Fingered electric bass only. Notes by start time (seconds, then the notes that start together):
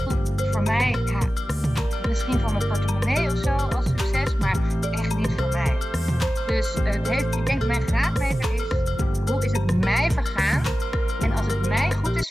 0.10 G1
0.94 A#1
1.49 D2
2.33 G1
3.16 A#1
3.44 G1
3.86 F1
4.14 G1
4.42 G1
4.55 A1
5.38 C2
5.94 E2
6.77 A1
7.60 C2
7.88 A1
8.72 F1
8.99 G1
9.83 A#1
10.38 D2
11.22 G1
12.05 A#1